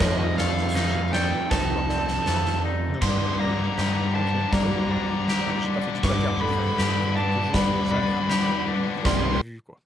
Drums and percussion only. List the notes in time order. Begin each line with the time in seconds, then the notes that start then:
0.00 kick, snare
0.38 snare
0.57 snare
0.75 snare
1.13 snare
1.51 kick, snare
1.89 snare
2.08 snare
2.26 snare
2.45 snare
3.02 kick, snare, crash
3.78 snare
4.52 kick, snare
5.28 snare
6.03 kick, snare
6.78 snare
7.54 kick, snare
8.30 snare
9.05 kick, snare